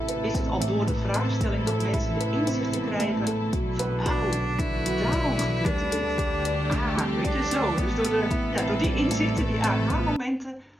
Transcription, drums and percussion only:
0, 0, Header, 1, 2, 480
1, 0, Start_track
1, 0, Tempo, 530973
1, 1272, Time_signature, 4, 2, 24, 8
1, 9188, End_track
2, 0, Start_track
2, 0, Title_t, "Drums"
2, 77, Note_on_c, 9, 42, 57
2, 167, Note_off_c, 9, 42, 0
2, 313, Note_on_c, 9, 36, 98
2, 316, Note_on_c, 9, 42, 38
2, 403, Note_off_c, 9, 36, 0
2, 407, Note_off_c, 9, 42, 0
2, 557, Note_on_c, 9, 42, 58
2, 647, Note_off_c, 9, 42, 0
2, 792, Note_on_c, 9, 36, 84
2, 796, Note_on_c, 9, 42, 36
2, 882, Note_off_c, 9, 36, 0
2, 886, Note_off_c, 9, 42, 0
2, 1032, Note_on_c, 9, 42, 55
2, 1122, Note_off_c, 9, 42, 0
2, 1272, Note_on_c, 9, 36, 98
2, 1274, Note_on_c, 9, 42, 37
2, 1362, Note_off_c, 9, 36, 0
2, 1365, Note_off_c, 9, 42, 0
2, 1513, Note_on_c, 9, 42, 51
2, 1603, Note_off_c, 9, 42, 0
2, 1631, Note_on_c, 9, 42, 27
2, 1721, Note_off_c, 9, 42, 0
2, 1751, Note_on_c, 9, 36, 94
2, 1752, Note_on_c, 9, 42, 37
2, 1842, Note_off_c, 9, 36, 0
2, 1843, Note_off_c, 9, 42, 0
2, 1994, Note_on_c, 9, 42, 55
2, 2085, Note_off_c, 9, 42, 0
2, 2234, Note_on_c, 9, 42, 38
2, 2325, Note_off_c, 9, 42, 0
2, 2472, Note_on_c, 9, 42, 57
2, 2563, Note_off_c, 9, 42, 0
2, 2711, Note_on_c, 9, 42, 36
2, 2801, Note_off_c, 9, 42, 0
2, 2954, Note_on_c, 9, 42, 53
2, 3044, Note_off_c, 9, 42, 0
2, 3191, Note_on_c, 9, 36, 103
2, 3192, Note_on_c, 9, 42, 39
2, 3281, Note_off_c, 9, 36, 0
2, 3282, Note_off_c, 9, 42, 0
2, 3430, Note_on_c, 9, 42, 61
2, 3520, Note_off_c, 9, 42, 0
2, 3670, Note_on_c, 9, 42, 39
2, 3671, Note_on_c, 9, 36, 99
2, 3760, Note_off_c, 9, 42, 0
2, 3761, Note_off_c, 9, 36, 0
2, 3911, Note_on_c, 9, 42, 58
2, 4002, Note_off_c, 9, 42, 0
2, 4149, Note_on_c, 9, 36, 101
2, 4154, Note_on_c, 9, 42, 40
2, 4239, Note_off_c, 9, 36, 0
2, 4245, Note_off_c, 9, 42, 0
2, 4393, Note_on_c, 9, 42, 54
2, 4483, Note_off_c, 9, 42, 0
2, 4629, Note_on_c, 9, 36, 94
2, 4636, Note_on_c, 9, 42, 37
2, 4719, Note_off_c, 9, 36, 0
2, 4727, Note_off_c, 9, 42, 0
2, 4873, Note_on_c, 9, 42, 53
2, 4963, Note_off_c, 9, 42, 0
2, 5108, Note_on_c, 9, 36, 108
2, 5116, Note_on_c, 9, 42, 40
2, 5198, Note_off_c, 9, 36, 0
2, 5207, Note_off_c, 9, 42, 0
2, 5354, Note_on_c, 9, 42, 57
2, 5445, Note_off_c, 9, 42, 0
2, 5588, Note_on_c, 9, 36, 105
2, 5596, Note_on_c, 9, 42, 39
2, 5679, Note_off_c, 9, 36, 0
2, 5686, Note_off_c, 9, 42, 0
2, 5833, Note_on_c, 9, 42, 65
2, 5923, Note_off_c, 9, 42, 0
2, 6070, Note_on_c, 9, 36, 103
2, 6077, Note_on_c, 9, 42, 41
2, 6160, Note_off_c, 9, 36, 0
2, 6167, Note_off_c, 9, 42, 0
2, 6315, Note_on_c, 9, 42, 58
2, 6406, Note_off_c, 9, 42, 0
2, 6550, Note_on_c, 9, 36, 97
2, 6553, Note_on_c, 9, 42, 39
2, 6640, Note_off_c, 9, 36, 0
2, 6643, Note_off_c, 9, 42, 0
2, 6792, Note_on_c, 9, 42, 62
2, 6882, Note_off_c, 9, 42, 0
2, 7030, Note_on_c, 9, 36, 100
2, 7034, Note_on_c, 9, 42, 41
2, 7120, Note_off_c, 9, 36, 0
2, 7125, Note_off_c, 9, 42, 0
2, 7273, Note_on_c, 9, 42, 58
2, 7364, Note_off_c, 9, 42, 0
2, 7509, Note_on_c, 9, 36, 106
2, 7514, Note_on_c, 9, 42, 43
2, 7599, Note_off_c, 9, 36, 0
2, 7604, Note_off_c, 9, 42, 0
2, 7754, Note_on_c, 9, 42, 65
2, 7845, Note_off_c, 9, 42, 0
2, 7988, Note_on_c, 9, 36, 114
2, 7995, Note_on_c, 9, 42, 40
2, 8079, Note_off_c, 9, 36, 0
2, 8086, Note_off_c, 9, 42, 0
2, 8235, Note_on_c, 9, 42, 60
2, 8325, Note_off_c, 9, 42, 0
2, 8470, Note_on_c, 9, 36, 98
2, 8475, Note_on_c, 9, 42, 39
2, 8560, Note_off_c, 9, 36, 0
2, 8565, Note_off_c, 9, 42, 0
2, 8713, Note_on_c, 9, 42, 57
2, 8803, Note_off_c, 9, 42, 0
2, 8950, Note_on_c, 9, 36, 102
2, 8951, Note_on_c, 9, 42, 43
2, 9040, Note_off_c, 9, 36, 0
2, 9042, Note_off_c, 9, 42, 0
2, 9188, End_track
0, 0, End_of_file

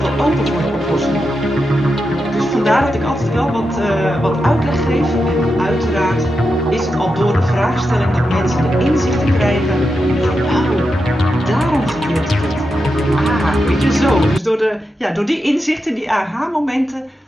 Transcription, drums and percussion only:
0, 0, Header, 1, 2, 480
1, 0, Start_track
1, 0, Key_signature, -6, "minor"
1, 0, Tempo, 550459
1, 524, Time_signature, 4, 2, 24, 8
1, 12541, End_track
2, 0, Start_track
2, 0, Title_t, "Drums"
2, 10125, Note_on_c, 9, 42, 93
2, 10212, Note_off_c, 9, 42, 0
2, 10245, Note_on_c, 9, 42, 35
2, 10332, Note_off_c, 9, 42, 0
2, 10365, Note_on_c, 9, 42, 62
2, 10365, Note_on_c, 9, 77, 52
2, 10452, Note_off_c, 9, 42, 0
2, 10452, Note_off_c, 9, 77, 0
2, 10485, Note_on_c, 9, 42, 39
2, 10485, Note_on_c, 9, 77, 76
2, 10572, Note_off_c, 9, 42, 0
2, 10572, Note_off_c, 9, 77, 0
2, 10602, Note_on_c, 9, 42, 95
2, 10689, Note_off_c, 9, 42, 0
2, 10725, Note_on_c, 9, 42, 38
2, 10812, Note_off_c, 9, 42, 0
2, 10844, Note_on_c, 9, 42, 36
2, 10931, Note_off_c, 9, 42, 0
2, 10966, Note_on_c, 9, 42, 39
2, 11053, Note_off_c, 9, 42, 0
2, 11084, Note_on_c, 9, 42, 87
2, 11171, Note_off_c, 9, 42, 0
2, 11206, Note_on_c, 9, 42, 39
2, 11206, Note_on_c, 9, 77, 74
2, 11293, Note_off_c, 9, 42, 0
2, 11293, Note_off_c, 9, 77, 0
2, 11325, Note_on_c, 9, 42, 62
2, 11412, Note_off_c, 9, 42, 0
2, 11445, Note_on_c, 9, 42, 39
2, 11533, Note_off_c, 9, 42, 0
2, 11566, Note_on_c, 9, 42, 89
2, 11653, Note_off_c, 9, 42, 0
2, 11686, Note_on_c, 9, 42, 40
2, 11773, Note_off_c, 9, 42, 0
2, 11805, Note_on_c, 9, 42, 65
2, 11893, Note_off_c, 9, 42, 0
2, 11925, Note_on_c, 9, 42, 42
2, 12012, Note_off_c, 9, 42, 0
2, 12044, Note_on_c, 9, 42, 87
2, 12132, Note_off_c, 9, 42, 0
2, 12164, Note_on_c, 9, 42, 35
2, 12252, Note_off_c, 9, 42, 0
2, 12281, Note_on_c, 9, 42, 64
2, 12281, Note_on_c, 9, 77, 53
2, 12369, Note_off_c, 9, 42, 0
2, 12369, Note_off_c, 9, 77, 0
2, 12403, Note_on_c, 9, 42, 39
2, 12403, Note_on_c, 9, 77, 73
2, 12490, Note_off_c, 9, 42, 0
2, 12490, Note_off_c, 9, 77, 0
2, 12541, End_track
0, 0, End_of_file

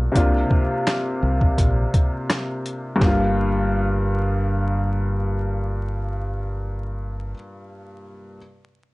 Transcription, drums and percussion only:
0, 0, Header, 1, 2, 480
1, 0, Start_track
1, 0, Key_signature, -2, "minor"
1, 0, Tempo, 714286
1, 103, Time_signature, 4, 2, 24, 8
1, 6001, End_track
2, 0, Start_track
2, 0, Title_t, "Drums"
2, 104, Note_on_c, 9, 36, 111
2, 105, Note_on_c, 9, 42, 90
2, 171, Note_off_c, 9, 36, 0
2, 172, Note_off_c, 9, 42, 0
2, 340, Note_on_c, 9, 36, 89
2, 407, Note_off_c, 9, 36, 0
2, 583, Note_on_c, 9, 42, 77
2, 584, Note_on_c, 9, 37, 89
2, 586, Note_on_c, 9, 38, 112
2, 650, Note_off_c, 9, 42, 0
2, 651, Note_off_c, 9, 37, 0
2, 653, Note_off_c, 9, 38, 0
2, 948, Note_on_c, 9, 36, 91
2, 1016, Note_off_c, 9, 36, 0
2, 1062, Note_on_c, 9, 36, 85
2, 1064, Note_on_c, 9, 42, 81
2, 1129, Note_off_c, 9, 36, 0
2, 1131, Note_off_c, 9, 42, 0
2, 1303, Note_on_c, 9, 42, 58
2, 1304, Note_on_c, 9, 36, 95
2, 1371, Note_off_c, 9, 36, 0
2, 1371, Note_off_c, 9, 42, 0
2, 1543, Note_on_c, 9, 37, 96
2, 1545, Note_on_c, 9, 38, 115
2, 1545, Note_on_c, 9, 42, 78
2, 1610, Note_off_c, 9, 37, 0
2, 1612, Note_off_c, 9, 42, 0
2, 1613, Note_off_c, 9, 38, 0
2, 1786, Note_on_c, 9, 42, 49
2, 1853, Note_off_c, 9, 42, 0
2, 2023, Note_on_c, 9, 36, 104
2, 2026, Note_on_c, 9, 38, 85
2, 2090, Note_off_c, 9, 36, 0
2, 2093, Note_off_c, 9, 38, 0
2, 6001, End_track
0, 0, End_of_file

